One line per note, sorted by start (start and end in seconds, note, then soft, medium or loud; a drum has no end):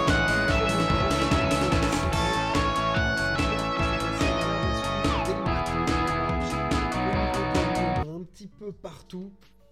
0.06 0.24 A1 medium
0.06 0.27 E3 loud
0.06 0.27 G#3 medium
0.06 0.28 C#4 medium
0.06 kick loud
0.06 snare loud
0.10 0.51 F#5 loud
0.27 0.45 A1 medium
0.27 0.48 E3 medium
0.27 0.48 G#3 medium
0.27 0.49 C#4 medium
0.27 open hi-hat medium
0.48 0.65 A1 medium
0.48 0.88 E3 medium
0.48 0.89 A3 loud
0.48 0.88 C#4 loud
0.48 1.90 E5 medium
0.48 kick loud
0.48 snare medium
0.58 high tom medium
0.69 0.86 A1 medium
0.69 open hi-hat medium
0.69 high tom medium
0.80 snare medium
0.89 1.07 A1 medium
0.89 1.09 E3 medium
0.89 1.09 A3 loud
0.89 1.10 C#4 medium
0.89 kick loud
0.89 mid tom medium
1.00 kick medium
1.10 1.27 C#2 loud
1.10 1.30 E3 medium
1.10 1.30 A3 medium
1.10 1.31 C#4 loud
1.10 snare medium
1.10 open hi-hat medium
1.22 snare medium
1.31 1.48 C#2 medium
1.31 1.70 E3 loud
1.31 1.71 A3 loud
1.31 1.71 C#4 loud
1.31 kick loud
1.31 snare loud
1.42 kick medium
1.51 1.69 C#2 medium
1.51 snare loud
1.51 open hi-hat medium
1.62 snare medium
1.71 1.89 A1 medium
1.71 1.91 E3 medium
1.71 1.92 A3 medium
1.71 1.93 C#4 medium
1.71 kick loud
1.71 snare medium
1.83 snare medium
1.92 2.10 E1 medium
1.92 2.12 E3 medium
1.92 2.13 A3 medium
1.92 2.13 C#4 medium
1.92 snare loud
1.92 open hi-hat medium
2.03 kick medium
2.13 2.29 A1 medium
2.13 2.54 E3 medium
2.13 2.37 A3 medium
2.13 2.34 C#4 medium
2.13 2.56 A4 medium
2.13 kick medium
2.13 crash medium
2.33 2.50 A1 medium
2.33 2.57 C#4 medium
2.33 closed hi-hat medium
2.38 2.55 A3 medium
2.54 2.71 A1 medium
2.54 3.36 E3 medium
2.54 2.78 A3 medium
2.54 2.75 C#4 loud
2.54 2.97 C#5 medium
2.54 kick loud
2.54 snare loud
2.76 2.92 A1 medium
2.76 3.18 A3 medium
2.76 3.15 C#4 medium
2.76 closed hi-hat medium
2.94 3.12 A2 medium
2.94 3.34 F#5 medium
2.94 kick loud
3.16 3.34 F#1 medium
3.16 3.36 A3 medium
3.16 3.38 C#4 medium
3.16 closed hi-hat medium
3.36 3.69 A1 medium
3.36 3.78 E3 medium
3.36 3.79 A3 medium
3.36 3.76 E5 medium
3.36 kick loud
3.36 snare loud
3.40 3.80 C#4 medium
3.59 closed hi-hat medium
3.77 3.95 A1 medium
3.77 4.19 E3 medium
3.77 4.00 A3 medium
3.77 4.17 E5 medium
3.77 kick loud
3.81 3.97 C#4 loud
3.98 4.16 A1 medium
3.98 4.20 A3 medium
3.98 4.21 C#4 medium
3.98 closed hi-hat medium
4.19 4.36 A1 medium
4.19 4.62 E3 medium
4.19 4.43 A3 medium
4.19 4.40 C#4 loud
4.19 5.20 D#5 medium
4.19 kick loud
4.19 snare loud
4.41 4.58 A1 medium
4.41 4.84 A3 medium
4.41 4.81 C#4 medium
4.41 closed hi-hat medium
4.63 4.78 A2 medium
4.63 kick loud
4.82 4.99 F#1 medium
4.82 5.04 A3 medium
4.82 5.05 C#4 medium
4.82 closed hi-hat medium
5.04 5.35 A1 medium
5.04 5.44 E3 medium
5.04 5.45 A3 medium
5.04 5.46 C#4 medium
5.04 kick loud
5.04 snare loud
5.25 closed hi-hat medium
5.45 5.62 E1 medium
5.45 5.87 E3 medium
5.45 5.71 B3 medium
5.45 5.68 E4 medium
5.45 5.66 G#4 medium
5.45 kick loud
5.66 5.83 E1 medium
5.66 5.89 E4 medium
5.66 5.90 G#4 medium
5.66 closed hi-hat medium
5.71 5.89 B3 medium
5.87 6.03 E1 medium
5.87 6.30 E3 medium
5.87 6.11 B3 medium
5.87 6.09 E4 medium
5.87 6.07 G#4 loud
5.87 kick loud
5.87 snare loud
6.07 6.25 E1 medium
6.07 6.53 B3 medium
6.07 6.51 E4 medium
6.07 6.49 G#4 medium
6.07 closed hi-hat medium
6.29 6.45 E2 medium
6.29 kick loud
6.40 snare soft
6.50 6.67 C#2 medium
6.50 6.72 B3 medium
6.50 6.72 E4 medium
6.50 6.73 G#4 medium
6.50 snare soft
6.50 closed hi-hat medium
6.71 6.87 A1 medium
6.71 6.91 E3 medium
6.71 6.94 B3 medium
6.71 6.92 E4 medium
6.71 6.91 G#4 medium
6.71 kick loud
6.71 snare loud
6.92 7.09 B1 medium
6.92 7.12 F#3 medium
6.92 7.14 B3 medium
6.92 7.14 D#4 medium
6.92 7.15 F#4 medium
6.92 closed hi-hat medium
7.13 7.28 B1 medium
7.13 7.53 F#3 medium
7.13 7.35 B3 medium
7.13 7.34 D#4 medium
7.13 7.32 F#4 medium
7.13 kick loud
7.34 7.50 B1 medium
7.34 7.54 B3 medium
7.34 7.55 D#4 medium
7.34 7.56 F#4 medium
7.34 closed hi-hat medium
7.54 7.70 B1 medium
7.54 7.96 F#3 medium
7.54 7.77 B3 medium
7.54 7.75 D#4 medium
7.54 7.73 F#4 loud
7.54 kick loud
7.54 snare loud
7.75 7.91 B1 medium
7.75 8.03 B3 medium
7.75 8.03 D#4 medium
7.75 8.03 F#4 medium
7.75 closed hi-hat medium
7.96 8.03 B2 medium
7.96 kick loud